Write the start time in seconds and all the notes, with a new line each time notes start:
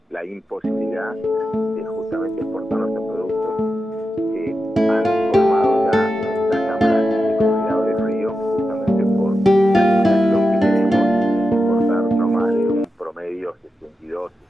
0.64 A3 C#4
1.24 A4
1.53 A3
2.12 E4
2.41 C#4
2.71 A3 C#4
3.29 A4
3.59 A3
4.17 E4
4.47 C#4
4.76 A3 C#4 E4
5.05 F4
5.34 A3 G4 A4
5.64 C#4
5.93 A3 A4
6.23 A4
6.52 C#4 F4
6.81 A3 C#4 E4
7.40 A3 A4
7.70 C#4
7.98 A3
8.29 A4
8.58 C#4
8.87 G3 A#3
9.46 G3 G4
9.75 A#3 F4
10.05 G3 E4
10.35 G4
10.61 A#3 D4
10.92 A#3 D4 F4
11.52 A#3 A#4
11.81 D4
12.11 A#3
12.40 A#4
12.69 D4